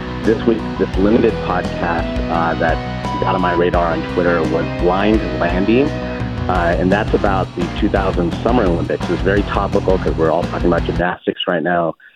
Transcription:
Already playing: B2 D#3 F#3 B3 D#4
0.07 B1
0.24 B1, snare, crash
0.41 B1
0.59 B1, crash
0.75 B1 B2 F#3 B3
0.93 E1 E2 B2 E3 G3 B3 E4, kick, crash
1.11 E1 G4 B4
1.29 E1, crash
1.46 E1 B4 D#5
1.64 E1, snare, crash
1.74 B4 D#5
1.80 E1 B4 E5
1.99 A1, kick, crash
2.15 B1 B2 D#3 F#3 B3 D#4 B4 D#5, kick
2.34 B1 D#5 F#5, crash
2.51 B1
2.69 B1 D#5 F#5, kick, crash
2.86 B1
3.03 B1 F#5 B5, snare, crash
3.21 B1 F#5 B5
3.38 B1 B2 F#3 B3, crash
3.56 B1
3.73 C2 C3 G3 C4 E4, kick, crash
3.90 C2 G4 B4
4.09 C2, crash
4.26 C2 G4 C5
4.44 C2, snare, crash
4.61 C2 C5 D#5
4.79 C2, kick, crash
4.96 A#1 C3 G3 C4 C5 E5
5.13 B1 B2 F#3 B3 D#4 B4 D#5, kick, crash
5.32 B1
5.49 B1, kick, crash
5.66 B1
5.84 B1, snare
6.02 B1
6.20 B1, mid tom
6.36 B1 B2 F#3 B3, floor tom
6.54 E1 E2 B2 E3, kick, crash
6.72 E1 E2 B2, kick, crash
6.89 E1 E2 B2, snare, crash
7.07 F1 F2 C3 F3, kick, crash
7.18 snare
7.25 E1 E2 B2, kick, crash
7.36 snare
7.43 crash
7.61 A#1 A#2 F3 A#3, snare, crash
7.78 E1 E2 B2, kick, crash
7.95 E1 E2 B2 E3, kick, crash
8.13 E1 E2 B2, kick, crash
8.30 E1 E2 B2, snare, crash
8.49 F1 F2 C3 F3, kick, crash
8.66 E1 E2 B2, kick, crash
8.85 crash
9.00 A#1 A#2 F3 A#3, snare, crash
9.19 E1 E2 B2, kick, crash
9.36 E1 E2 B2 E3, kick, crash
9.54 E1 E2 B2, kick, crash
9.71 E1 E2 B2, snare, crash
9.89 F1 F2 C3 F3, kick, crash
10.00 snare
10.07 E1 E2 B2, kick, crash
10.18 snare
10.25 crash
10.42 A#1 A#2 F3 A#3, snare, crash
10.60 E1 E2 B2, kick, crash
10.78 E1 E2 B2 E3, kick, crash
10.96 E1 E2 B2, kick, crash

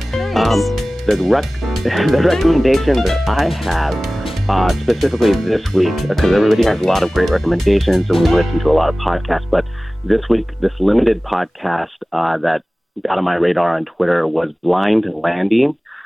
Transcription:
Already playing: A#1
0.01 ride
0.12 F#1 C5, kick
0.33 A3 B3 D4 F4 G4 A#4
0.45 G1, kick, ride
0.50 B4
0.77 B1, kick, hi-hat pedal, ride
0.99 ride
1.10 D2, kick, hi-hat pedal, ride
1.43 B1, kick, ride
1.62 A3 B3 D4 F#4 A4
1.76 F#2, kick, hi-hat pedal, ride
1.94 G#3 B3 D4 E4 G#4, ride
2.08 E2, kick, ride
2.29 G4, snare
2.40 A1 G3 B3 C4 E4 A4, kick, ride
2.73 B1 G3 B3 C4 E4 A4, kick, hi-hat pedal, ride
2.94 F5, ride
3.06 C2 E5, kick, snare, hi-hat pedal, ride
3.26 kick, ride
3.39 D2, kick, ride
3.50 snare
3.61 snare
3.71 B1, kick, hi-hat pedal, ride
3.90 F#3 C4 D4 E4 A4, ride
4.04 A1, kick, ride
4.14 F#1
4.25 D1, snare
4.36 G1, kick, ride
4.55 G3 B3 D4 F4 A4
4.69 D2, kick, hi-hat pedal, ride
4.90 ride
5.01 E2, kick, hi-hat pedal, ride
5.21 A3 C4 E4 G4 B4, snare, ride
5.33 A2, kick, ride
5.53 muted upright bass stroke
5.65 G2, kick, ride
5.85 A3 D4 E4 F#4 C5
5.98 D3, hi-hat pedal
6.17 A3 C4 E4 G4 D5, kick, crash
6.24 G4
6.30 A2
6.51 ride
6.62 D2, kick, hi-hat pedal, ride
6.67 A4
6.83 ride
6.88 C5
6.95 E2 D5, kick, snare, hi-hat pedal, ride
7.15 A3 D4 E4 F#4 C5, kick, ride
7.27 D2, kick, ride
7.38 C2
7.48 A1
7.60 C2, kick, hi-hat pedal, ride
7.81 kick, ride
7.92 G#1, kick, hi-hat pedal
8.13 G2 A3 D4 F4 G4 B4, snare, ride
8.19 G3
8.25 G1 F4 G5, kick, china
8.32 A4
8.38 B4

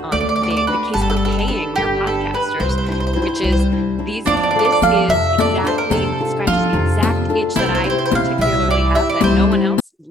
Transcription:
Already playing: C4 D4 F#4
0.11 D2 A3 D5
0.20 D5
0.29 D5
0.36 D5
0.41 C4 D4 F#4 D5
0.50 D5
0.57 D5
0.67 C4 D4 F#4 B4
0.94 G1 G3 A4
1.01 A4
1.10 A4
1.17 A4
1.24 D4 G4 A4 B4
1.32 A4
1.39 A4
1.48 D4 G4 A4 B4
1.76 G1 D3 G4
2.06 D4 G4 A4 B4
2.33 D4 G4 B4
2.59 C2 C3 C5
2.69 C5
2.78 C5
2.86 C4 D4 E4 C5
2.92 C5
3.00 C5
3.07 C5
3.13 C4 D4 E4 C5
3.22 C5
3.28 C5
3.36 C5
3.42 C2 G3 C5
3.52 C5
3.59 C5
3.72 C4 D4 E4
3.98 C4 D4 E4
4.25 F2 F3 D4 D5, riq
4.37 D5
4.43 D5
4.51 D5
4.55 D4 F4 A4
4.59 D5
4.65 D5
4.72 D5
4.81 F3 D4 F4 A4 F5, riq
5.08 F2 C3 E5, riq
5.38 D4 F4 A4 D5, riq
5.63 D4 F4 A4 C5, riq
5.78 A#4
5.90 F2 C3 A4, riq
6.20 D4 F4 A4
6.46 F3 D4 F4 A4, riq
6.73 F2 C3, riq
7.02 D4 F4 A4, riq
7.29 D4 F4 A4, riq
7.56 C2 C3 E4 C5, riq
7.66 C5
7.75 C5
7.84 C4 E4 G4 C5
7.90 C5
7.99 C5
8.06 C5
8.11 C3 C4 E4 G4 F5, riq
8.38 C2 G3 E5, riq
8.68 C4 E4 G4 D5
8.95 C4 E4 G4 E5, riq
9.09 D5
9.21 C2 G3 C5, riq
9.51 C4 E4 G4, riq

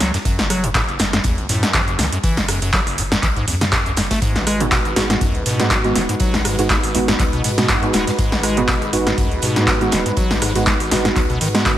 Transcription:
0.00 C#2 F#3, snare, closed hi-hat, open hi-hat
0.14 F#2, snare, closed hi-hat
0.25 F#1 F#2, kick, closed hi-hat
0.38 F#1, snare, closed hi-hat
0.50 F#3, cross-stick, closed hi-hat, open hi-hat
0.64 F#2, closed hi-hat
0.75 A2, kick, snare, clap, closed hi-hat
0.88 F#1, closed hi-hat
0.99 F#1 F#2, snare, closed hi-hat, open hi-hat
1.13 F#2, cross-stick, snare, closed hi-hat
1.24 B1 E2, kick, closed hi-hat
1.38 F#1, closed hi-hat
1.49 F#2 A2, snare, closed hi-hat, open hi-hat
1.63 F#2, snare, closed hi-hat
1.73 F#3, kick, cross-stick, snare, clap, closed hi-hat
1.88 F#1, closed hi-hat
1.99 C#2 F#3, snare, closed hi-hat, open hi-hat
2.12 F#2, closed hi-hat
2.23 F#1 E3, kick, closed hi-hat
2.37 F#1, snare, closed hi-hat
2.48 F#2, cross-stick, closed hi-hat, open hi-hat
2.62 F#2, closed hi-hat
2.73 F#3, kick, snare, clap, closed hi-hat
2.87 F#1, open hi-hat
2.98 F#1 C#3, closed hi-hat, open hi-hat
3.12 F#2, cross-stick, snare, closed hi-hat
3.23 B1 E3, kick, clap, closed hi-hat
3.36 G#2, closed hi-hat
3.48 E2 F#2, closed hi-hat, open hi-hat
3.61 C#3, snare, closed hi-hat
3.72 A2, kick, cross-stick, snare, clap, closed hi-hat
3.86 C#2 F#2, closed hi-hat
3.97 F#1 F#2, snare, closed hi-hat, open hi-hat
4.11 A3, kick, snare, closed hi-hat
4.22 G#1 G#2 G#3 D#4 F#4 B4, kick, closed hi-hat
4.35 G#1, snare, closed hi-hat
4.47 G#3, cross-stick, closed hi-hat, open hi-hat
4.60 G#2 G#3 B3 D#4 F#4, closed hi-hat
4.72 B2, kick, snare, clap, closed hi-hat
4.85 G#1, closed hi-hat
4.96 G#1 G#2 G#3 B3 D#4 F#4, snare, closed hi-hat, open hi-hat
5.10 G#2, cross-stick, snare, closed hi-hat
5.21 C#2 F#2, kick, closed hi-hat
5.35 G#1, closed hi-hat
5.46 G#2 B2, snare, closed hi-hat, open hi-hat
5.60 G#2 G#3 B3 D#4 F#4, snare, closed hi-hat
5.70 G#3, kick, cross-stick, snare, clap, closed hi-hat
5.84 G#1 G#3 B3 D#4 F#4, closed hi-hat
5.95 D#1 G#3, snare, closed hi-hat, open hi-hat
6.09 G#2, closed hi-hat
6.20 G#1 F#3, kick, closed hi-hat
6.34 G#1, snare, closed hi-hat
6.45 G#2, cross-stick, closed hi-hat, open hi-hat
6.58 G#2 G#3 B3 D#4 F#4, closed hi-hat
6.70 G#3, kick, snare, clap, closed hi-hat
6.83 G#1, open hi-hat
6.95 G#1 D#3 G#3 B3 D#4 F#4, closed hi-hat, open hi-hat
7.08 G#2, cross-stick, snare, closed hi-hat
7.19 C#2 F#3, kick, clap, closed hi-hat
7.33 B2, closed hi-hat
7.44 G#2 B2, closed hi-hat, open hi-hat
7.58 B2 G#3 B3 D#4 F#4, snare, closed hi-hat
7.69 F#2, kick, cross-stick, snare, clap, closed hi-hat
7.83 B2 G#3 B3 D#4 F#4, closed hi-hat
7.93 D#1 G#3, snare, closed hi-hat, open hi-hat
8.07 G#2, snare, closed hi-hat
8.19 G#1 G#2, kick, closed hi-hat
8.32 G#1, snare, closed hi-hat
8.43 G#3, cross-stick, closed hi-hat, open hi-hat
8.57 G#2 G#3 B3 D#4 F#4, closed hi-hat
8.68 B2, kick, snare, clap, closed hi-hat
8.82 G#1, closed hi-hat
8.93 G#1 G#2 G#3 B3 D#4 F#4, closed hi-hat, open hi-hat
9.07 G#2, cross-stick, snare, closed hi-hat
9.18 C#2 F#2, kick, closed hi-hat
9.31 G#1, closed hi-hat
9.42 G#2 B2, snare, closed hi-hat, open hi-hat
9.56 G#2 G#3 B3 D#4 F#4, snare, closed hi-hat
9.67 G#3, kick, cross-stick, snare, clap, closed hi-hat
9.81 G#1 G#3 B3 D#4 F#4, closed hi-hat
9.92 D#1 G#3, snare, closed hi-hat, open hi-hat
10.06 G#2, closed hi-hat
10.17 G#1 F#3, kick, closed hi-hat
10.31 G#1, snare, closed hi-hat
10.42 G#2, cross-stick, closed hi-hat, open hi-hat
10.55 G#2 G#3 B3 D#4 F#4, closed hi-hat
10.66 G#3, kick, snare, clap, closed hi-hat
10.80 G#1, open hi-hat
10.91 G#1 D#3 G#3 B3 D#4 F#4, snare, closed hi-hat, open hi-hat
11.05 G#2, cross-stick, snare, closed hi-hat
11.16 C#2 F#3, kick, clap, closed hi-hat
11.30 B2, closed hi-hat
11.41 G#2 D#3, closed hi-hat, open hi-hat
11.55 G#3 B3 D#4 F#4, snare, closed hi-hat
11.66 C#3, kick, cross-stick, snare, clap, closed hi-hat

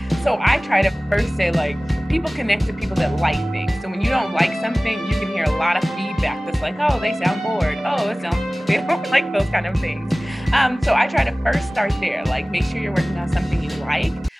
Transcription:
Already playing: C2 G3 A3 C4 G4 B4 C5 D5
0.10 G5, snare, closed hi-hat
0.47 D4, kick, closed hi-hat
0.82 D2 D3 F#3 F#4 E5, kick, closed hi-hat
1.18 C4, kick, closed hi-hat
1.53 F#3, snare, closed hi-hat
1.89 F#3, kick, closed hi-hat
2.10 kick
2.25 F#3, snare, closed hi-hat
2.60 kick, closed hi-hat
2.81 C2, closed hi-hat
2.96 D2 F#5, snare, closed hi-hat
3.18 closed hi-hat
3.33 G#1 E4, closed hi-hat
3.67 G3 A3 G4 A4 C5 D5, kick, closed hi-hat
4.03 C4 D5 D6, kick, closed hi-hat
4.39 G3 E5 E6, snare, closed hi-hat
4.74 G3 D5 D6, kick, closed hi-hat
5.11 G3, kick, closed hi-hat
5.46 C5 C6, kick, closed hi-hat
5.82 G5, snare, closed hi-hat
6.18 D4, kick, closed hi-hat
6.54 D3 F#3 F#4 B4 E5, kick, closed hi-hat
6.89 C4 E5, kick, closed hi-hat
6.93 E6
7.25 F#3 F#5 F#6, snare, closed hi-hat
7.61 F#3 D5 D6, kick, closed hi-hat
7.97 F#3, snare, closed hi-hat
8.32 C5 C6, kick, closed hi-hat
8.53 closed hi-hat
8.67 F#5, snare, closed hi-hat
8.89 closed hi-hat
9.05 E4, closed hi-hat
9.40 A1 G3 G4 D5, kick, closed hi-hat
9.75 C4, kick, closed hi-hat
10.11 G3, snare, closed hi-hat
10.46 G3, kick, closed hi-hat
10.83 G3, kick, closed hi-hat
11.17 C2, kick, closed hi-hat
11.53 G5, snare, closed hi-hat
11.75 closed hi-hat
11.90 D4, kick, closed hi-hat
12.24 D2 D3 F#3 F#4 E5, kick, closed hi-hat
12.60 C4, kick, closed hi-hat
12.96 F#3, snare, closed hi-hat
13.32 F#3, kick, open hi-hat
13.53 kick
13.68 F#3, snare, closed hi-hat
14.03 kick, closed hi-hat
14.24 C2, closed hi-hat

